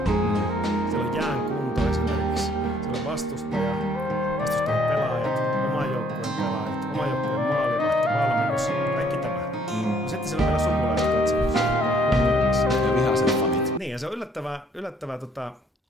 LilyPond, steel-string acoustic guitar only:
\new Staff \with { instrumentName = "Steel-string acoustic guitar" } { \clef bass \time 3/4 \key ees \major \tempo 4 = 104 << { <aes bes ees'>8 bes8 aes2 | <g d'>8 d'8 g2 | <ees g bes g'>8 g4 bes8 g'8 bes8 | ees'8 g4 bes16 c'16 ees'8 c'8 |
ees'8 bes4 ees'4. | <f des' f'>8 des'4 ees'16 f'16 f'8 f'8 | g'8 g4 bes8 g'8 bes8 | g'8 g4 ees'8 g'8 ees'8 | } \\ { f,4. ees4. | ees,4. ees4. | ees,4 ees4 bes,4 | c4 ees4 g,4 |
c4 ees4 bes,8 c8 | des4 f4 aes,4 | ees,4 ees4 bes,4 | c4 ees4 g,4 | } >> }